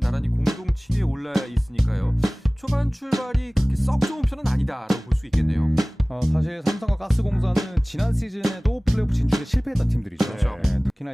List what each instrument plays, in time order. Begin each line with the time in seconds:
0.02 fingered electric bass A#1, kick, closed hi-hat
0.24 fingered electric bass A#1
0.46 snare, closed hi-hat
0.68 kick
0.90 fingered electric bass A#1, closed hi-hat
1.34 snare, closed hi-hat
1.57 kick
1.78 fingered electric bass A#1, kick, closed hi-hat
2.01 fingered electric bass A#1
2.22 snare, closed hi-hat
2.45 kick
2.67 fingered electric bass A#1, closed hi-hat
3.11 snare, closed hi-hat
3.34 kick
3.57 fingered electric bass C2, kick, closed hi-hat
3.78 fingered electric bass C2
4.01 snare, closed hi-hat
4.24 kick
4.44 fingered electric bass C2, closed hi-hat
4.89 snare, closed hi-hat
5.12 kick
5.33 fingered electric bass D#2, kick, closed hi-hat
5.55 fingered electric bass D#2
5.77 snare, closed hi-hat
6.00 kick
6.22 fingered electric bass D#2, closed hi-hat
6.66 snare, closed hi-hat
6.88 kick
7.10 fingered electric bass A#1, kick, closed hi-hat
7.31 fingered electric bass A#1
7.55 snare, closed hi-hat
7.77 kick
7.99 fingered electric bass A#1, closed hi-hat
8.43 snare, closed hi-hat
8.65 kick
8.87 fingered electric bass A#1, kick, closed hi-hat
9.09 fingered electric bass A#1
9.31 snare, closed hi-hat
9.54 kick
9.75 fingered electric bass A#1, closed hi-hat
10.19 snare, closed hi-hat
10.42 kick
10.64 fingered electric bass C2, kick, closed hi-hat
10.85 fingered electric bass C2